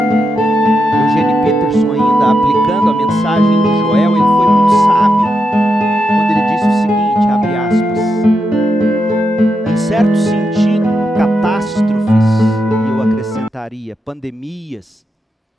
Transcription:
Already playing: D3 B3 F5
0.10 A3
0.37 A4 A5
0.65 A3
0.92 D3
1.20 B3
1.46 A4
1.74 A3
1.97 B3 B5
2.26 A3
2.54 A4
2.82 A3
3.08 E3 C6
3.36 G#3
3.64 G#4
3.91 G#3
4.16 B3 B5
4.47 G#3
4.72 G#4
4.99 G#3
5.23 B3 A5
5.52 G#3
5.81 G#4
6.09 G#3
6.35 B3
6.62 G#3
6.88 G#4 G#5
7.16 G#3
7.42 F3 F5
7.70 A3
7.96 A4
8.24 A3
8.52 D4 C5
8.80 A3
9.09 A4
9.38 A3
9.64 E3 D5
9.97 G#3
10.26 G#4
10.55 G#3
10.82 B3 B4
11.15 G#3
11.44 G#4
11.75 G#3
12.05 A2 B4
12.39 A3
12.71 A4
13.04 A3
13.31 A4
13.35 C4

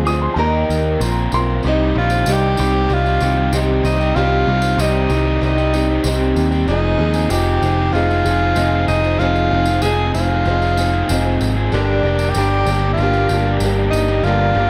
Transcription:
Already playing: D2 G#4 C5 F5 C6
0.05 F2 C3 F3 G#3 C4 F4 G#4 D#6, tambourine
0.22 C6
0.34 D#2 D#3 G3 A5 A#5
0.38 A#3 D#4 G4 A#4 D#5 A#5
0.69 D#2, tambourine
1.00 A#1 A#2 F3 A#3 C4 F4 C5, tambourine
1.04 F4 A#4
1.32 B1 F4 A#4 C6, tambourine
1.37 C4
1.63 C2 C3 D#3 G3 C4 D#4 G4, tambourine
1.68 D#4
1.95 A#1 D#3 G3 C4 F4 G4
2.00 C4 D#4
2.10 G3 C4 G4, tambourine
2.24 C2 C3 D#3 G3 C4 G4, tambourine
2.29 D#4 G4
2.56 C2 D#3 G3 C4 D#4 G4, tambourine
2.72 G3 C4 G4
2.89 C2 G3 C4 D#4 G4, tambourine
2.93 F4
3.04 G3 C4 G4, tambourine
3.20 C2 D#3 G3 C4 D#4 G4, tambourine
3.35 G3 C4 G4
3.51 C2 C3 D#3 G3 C4 G4, tambourine
3.55 D#4
3.67 G3 C4 G4
3.84 C2 D#4, tambourine
3.98 G3 C4 G4, tambourine
4.14 C2 C3 D#3 G3 C4 F4 G4, tambourine
4.18 D#4
4.44 C2 D#3 G3 C4 G4
4.50 C4 D#4
4.61 G3 C4 G4, tambourine
4.77 C2 C3 D#3 G3 C4 D#4 G4, tambourine
5.09 C2 D#3 G3 C4 D#4 G4, tambourine
5.26 G3 C4 G4
5.41 C2 G3 C4 D#4 G4, tambourine
5.46 D#4
5.57 G3 C4 G4, tambourine
5.73 D#3 G3 C4 D#4 G4, tambourine
5.88 G3 C4 G4
6.04 C2 C3 D#3 G3 C4 D#4 G4, tambourine
6.20 G3 C4 G4
6.36 D#2, tambourine
6.51 G3 C4 G4, tambourine
6.66 F1 F2 C3 F3 G#3 C4 D#4 G#4, tambourine
6.98 D#2 F3 G#3 C4 D#4 G#4
7.14 F3 G#3 C4 G#4, tambourine
7.29 F1 F2 C3 F3 G#3 C4 D#4 G4 G#4, tambourine
7.62 F1 F3 G#3 C4 D#4, tambourine
7.66 G#4
7.78 F3 G#3 C4 G#4
7.92 F1 F3 C4 D#4 F4 G#4, tambourine
8.10 F3 G#3 C4 G#4, tambourine
8.25 F1 F3 G#3 C4 D#4 G#4, tambourine
8.29 G#4
8.42 F3 G#3 C4 G#4
8.56 F1 F2 C3 F3 G#3 D#4, tambourine
8.60 C4 G#4
8.72 F3 G#3 C4 G#4
8.88 F1 D#4, tambourine
9.03 F3 G#3 C4 G#4, tambourine
9.19 F1 F2 C3 F3 G#3 C4 D#4 F4 G#4, tambourine
9.36 tambourine
9.51 F1 F3 G#3 C4 D#4 G#4
9.66 G#3 C4 G#4, tambourine
9.70 F3
9.82 F1 F2 C3 F3 G#3 C4 D#4 G#4, tambourine
10.14 F1 F3 G#3 C4 D#4 F4 G#4, tambourine
10.29 F3 G#3 C4 G#4
10.45 F1 F3 C4 D#4, tambourine
10.50 G#4
10.62 F3 G#3 C4 G#4, tambourine
10.77 F3 G#3 C4 D#4 G#4, tambourine
10.91 F3 G#3 C4 G#4
11.06 F1 F2 C3 F3 G#3 C4 G#4, tambourine
11.11 D#4
11.24 F3 G#3 C4 G#4, tambourine
11.41 G#1, tambourine
11.56 F3 G#3 C4 G#4
11.72 G1 G2 D3 G3 A#3 D4 G4 A#4 D5 A#5, tambourine
12.03 F1 G3 A#3 D4 G4
12.19 G3 A#3 D4 G4, tambourine
12.30 G4
12.34 G1 G2 D3 G3 A#3 D4 G4, tambourine
12.66 G1 G3 A#3 D4 G4, tambourine
12.71 G3
12.82 G3 A#3 D4 G4
12.93 F4
12.98 G1 G3 A#3, tambourine
13.02 D4 G4
13.13 G3 A#3 D4 G4, tambourine
13.29 G1 G3 A#3 D4 G4, tambourine
13.35 G3 A#3
13.46 G3 A#3 D4 G4
13.60 G1 G2 D3 G3 A#3 D4 G4, tambourine
13.78 G3 A#3 D4 G4
13.91 G1 D#4, tambourine
14.08 G3 A#3 D4 G4, tambourine
14.24 G1 G2 D3 G3 A#3 D4 F4 G4, tambourine
14.53 G1 G3 A#3 D4 G4
14.59 G3 A#3

